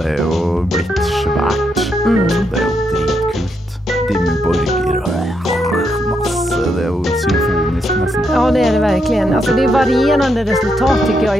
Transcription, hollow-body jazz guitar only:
0.19 F#3 A#3 F4 G#4
1.36 F#3 A#3 F4 G#4
1.76 G#3 C#4 E4
2.15 G#3 C#4 E4
2.56 G3 B3 C#4
5.06 F3 B3 D#4 G#4
5.71 G#3 D4 F4
6.65 D#3 G#3 C#4 F#4
7.31 D#3 G#3 C#4 F#4
9.28 D3 F#3 C4 D#4
9.68 G3 A#3 F4 A4
11.02 G3 A#3 F4 A4

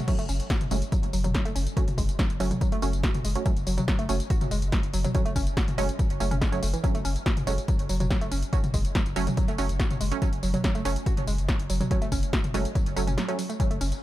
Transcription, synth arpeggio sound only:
0.08 F#3
0.19 A3
0.29 C#4
0.50 F#4
0.71 G#3
0.92 F#3
1.13 F#3
1.24 F#3
1.34 F#3
1.45 A3
1.55 C#4
1.77 F#4
1.98 G#3
2.19 F#3
2.40 F#3
2.51 F#3
2.61 F#3
2.72 A3
2.82 C#4
3.04 F#4
3.25 G#3
3.46 F#3
3.67 F#3
3.78 F#3
3.88 F#3
3.99 A3
4.09 C#4
4.30 F#4
4.51 G#3
4.72 F#3
4.93 F#3
5.04 F#3
5.15 F#3
5.25 A3
5.36 C#4
5.57 F#4
5.78 G#3
5.99 F#3
6.20 A3
6.31 C#4
6.41 G#3
6.52 F#3
6.63 A3
6.74 E3
6.84 F#3
6.95 A3
7.05 C#4
7.26 F#4
7.47 G#3
7.68 F#3
7.89 F#3
8.00 F#3
8.10 F#3
8.21 A3
8.32 C#4
8.53 F#4
8.74 G#3
8.95 F#3
9.16 F#3
9.27 F#3
9.37 F#3
9.48 A3
9.58 C#4
9.80 F#4
10.01 G#3
10.22 F#3
10.43 F#3
10.54 F#3
10.64 F#3
10.75 A3
10.85 C#4
11.06 F#4
11.27 G#3
11.49 F#3
11.70 F#3
11.81 F#3
11.91 F#3
12.02 A3
12.12 C#4
12.33 F#4
12.54 G#3
12.75 F#3
12.96 F#3
13.07 C#4
13.17 F#3
13.28 F#3
13.39 F#3
13.49 A3
13.60 F#3
13.71 A3
13.81 C#4

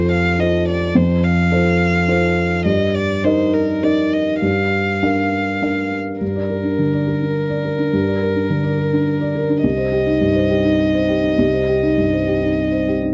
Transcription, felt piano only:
Already playing: F2 F4 A4 C5
0.39 F4 A4 C5
0.95 F2
1.51 F4 A4 C5
2.08 F4 A4 C5
2.65 G2
3.24 D#4 A#4 D#5
3.83 D#4 A#4 D#5
4.42 G2
5.02 D4 A#4 F5
5.62 D4 A#4 F5
6.21 G2
6.36 D5
6.50 A#4
6.64 D4
6.78 D3
6.93 D5
7.08 A#4
7.22 D4
7.49 D5
7.65 A#4
7.79 D4
7.93 G2
8.08 D5
8.21 A#4
8.36 D4
8.50 D3
8.64 D5
8.78 A#4
8.93 D4
9.21 D5
9.35 A#4
9.49 D4
9.64 C2
9.78 C5
9.92 G4
10.06 D#4
10.21 G2
10.35 C5
10.50 G4
10.65 D#4
10.94 C5
11.08 G4
11.24 D#4
11.38 C2
11.53 C5
11.68 G4
11.83 D#4
11.98 G2
12.12 C5
12.28 G4
12.42 D#4
12.72 C5
12.88 G4
13.02 D#4

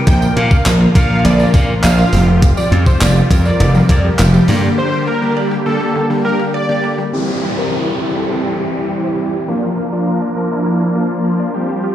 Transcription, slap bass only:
0.07 A#1
0.37 A#2
0.66 A#1
0.95 A#2
1.25 A#1
1.54 A#2
1.84 A#1
2.13 F1
2.72 F2
3.01 F1
3.31 F2
3.60 F1
3.89 F2
4.19 F1
4.48 G2

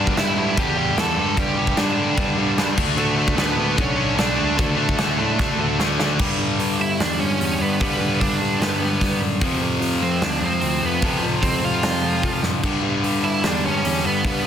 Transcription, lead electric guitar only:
Already playing: D4 D5
0.18 E4 E5
0.59 G4 G5
1.00 A4 A5
1.38 G4 G5
1.79 D4 D5
2.98 A3 A4
3.40 B3 B4
3.80 C#4 C#5
4.19 D4 D5
4.60 A3 A4
6.82 E4 E5
7.01 D4 D5
7.20 C#4 C#5
7.62 B3 B4
7.82 B3 B4
8.20 D4 D5
8.62 B3 B4
10.03 C4 C5
10.24 D4 D5
10.44 C4 C5
10.86 B3 B4
11.43 C4 C5
11.65 F4 F5
13.25 E4 E5
13.46 D4 D5
13.65 C#4 C#5
14.05 B3 B4
14.25 B3 B4

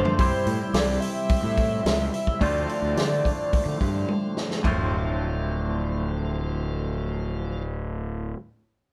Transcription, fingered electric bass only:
0.19 C2
0.46 A2
0.74 C2
1.43 A2
1.85 C#2
2.41 D2
2.82 D2
2.97 D3
3.66 D3
3.81 G2
4.65 D1

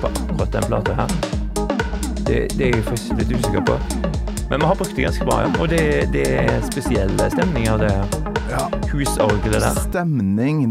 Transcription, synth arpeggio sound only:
0.06 G#3
0.29 G#3
0.62 G#3
0.76 F#3
0.86 A#3
0.99 G#3
1.09 F#3
1.23 D#4
1.33 G#3
1.56 G#3
1.70 G#3
1.93 G#3
2.17 G#3
2.26 G#3
2.50 G#3
2.73 G#3
2.87 G#3
3.10 G#3
3.34 G#3
3.44 G#3
3.67 G#3
3.90 G#3
4.04 G#3
4.27 G#3
4.51 G#3
4.61 G#3
4.84 G#3
5.07 G#3
5.21 G#3
5.45 G#3
5.68 G#3
5.78 G#3
6.01 G#3
6.25 G#3
6.38 G#3
6.62 G#3
6.85 G#3
6.95 G#3
7.19 G#3
7.42 G#3
7.56 G#3
7.79 G#3
8.03 G#3
8.12 D#3
8.26 G#3
8.36 G#3
8.59 G#3
8.73 G#3
8.83 G#3
9.06 G#3
9.20 G#3
9.43 G#3
9.67 G#3
9.76 G#3

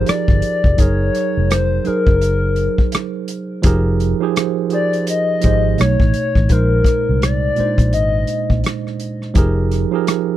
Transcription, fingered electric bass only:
0.29 G1
0.65 F1
0.80 F#1
1.37 F1
1.88 muted fingered electric bass stroke
2.07 F#1
3.65 F1
5.45 G#1
5.80 B1
6.01 A1
6.37 A1
6.51 A#1
7.09 C2
7.59 muted fingered electric bass stroke
7.79 A#1
7.94 G#1
8.51 A#1
9.37 F1

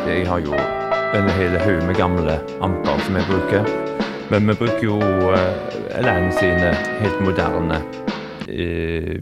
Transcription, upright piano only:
Already playing: G#3 C4 D4 F4 D5
0.52 D#5
0.58 G4 E5
0.91 G4 E5
1.60 G3 B3 C#4 E4 C#5
1.89 B4
1.94 C#4 A4
2.63 G3 D4 F4
3.30 F#3 C#4 D4 E4 B4
3.64 C#4 A4
4.67 E4 C#5
5.01 F#4 D5
6.03 A3 C4 D#4 F#4 D#5
6.37 F#4 D#5
7.05 D#4 B4
7.38 A3 C4 D#4 A4

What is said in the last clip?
Jeg har jo en hel haug med gamle amper som jeg bruker. Men vi bruker jo uh, sine helt moderne uh,